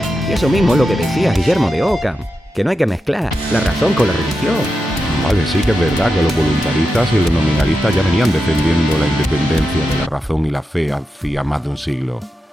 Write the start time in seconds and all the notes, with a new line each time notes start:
Already playing: A3
0.03 E1 A2 E3 A3 E5 C6, closed hi-hat
0.35 E1 A2 E3 A3 C5 A5, kick, snare, closed hi-hat
0.68 E1 A2 E3 A3 C4 C5 A5, closed hi-hat
1.01 E1 A2 E3 A3 E4 E5 G5, closed hi-hat
1.33 D5 G5, kick, crash
1.67 F5
3.31 D2 D3 F3 A3 D4, kick, crash
3.35 F3 A4 D5 A5
3.65 D2 F3 A3 D4, kick, ride
3.98 D2 D3 F3 A3 D4 E4, ride
4.28 D2 D4, snare, ride
4.33 F3 A3
4.63 A2 D3 F3 A3 D4, ride
4.95 A1 A3 C4 D4, ride
4.99 F3
5.25 G2 D3 B3
5.29 G1 G3 B3 D4 G4 B4, kick, ride
5.35 G5
5.62 G1 G3 B3 D4, kick, ride
5.95 G1 D3 G3 B3 D4, ride
6.28 G1 G3 B3 D4, snare, ride
6.60 D2 D3 G3 B3 D4, ride
6.94 G1 G3 B3 D4, ride
7.27 C2 C3 G3 C4 E4 C5, kick, ride
7.59 C2 G3 C4 E4, kick, ride
7.90 C2 C3 G3 C4 E4, ride
8.24 C2 G3 C4 D4 E4, snare, ride
8.57 G2 C3 G3 C4 E4, ride
8.91 C2 G3 C4 E4, ride
9.24 F1 F2 C3 F3 A3 C4 A4 A5, kick, ride
9.56 F1 F3 A3 C4, kick, ride
9.89 F1 C3 F3 A3 C4, ride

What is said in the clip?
Y eso mismo es lo que decía Guillermo de Ockham, que no hay que mezclar la razón con la religión. Vale, sí que es verdad que los voluntaristas y los nominalistas ya venían defendiendo la independencia de la razón y la fe hacía más de un siglo.